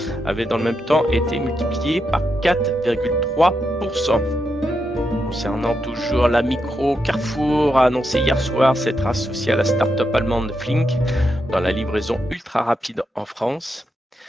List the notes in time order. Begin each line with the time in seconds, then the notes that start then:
Already playing: G4
0.07 G1 G2
0.45 D5
0.58 B3 G4
0.91 D2 B3 A#4
1.08 D2 G2 G4
1.27 F5
1.43 G4
1.60 B3 D5
1.93 G4
2.08 G1 G2
2.43 B4
2.60 B3 D5
2.94 D2 B4
3.09 D2 G2 D5
3.45 G4
3.60 B3 D5
3.95 B4
4.11 D2 D3 D4 D5
4.45 D5
4.62 D4 F4
4.95 A1 D4 A#4
5.10 A1 A3 D4
5.32 F5
5.46 D4
5.62 D4 D5
5.97 D4
6.11 D2 D3
6.48 A4
6.63 D4 D5
6.95 A1 A4
7.11 A1 A3 D5
7.48 F#4
7.64 D4 D5
7.96 A4
8.13 C2 C3 C5
8.32 D5
8.46 E4
8.61 C4
8.97 G2
9.13 G2 E4
9.48 E4 D5
9.65 C4 C5
9.83 C5
10.13 G1 G2
10.52 D5
10.66 B2
10.97 A1 C3
11.14 D2 D3
11.49 A4
11.65 D4 D5
12.00 A4
12.15 G1 G2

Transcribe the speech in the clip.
avait dans le même temps été multiplié par 4,3%. Concernant toujours la micro, Carrefour a annoncé hier soir s'être associé à la start-up allemande Flink dans la livraison ultra rapide en France.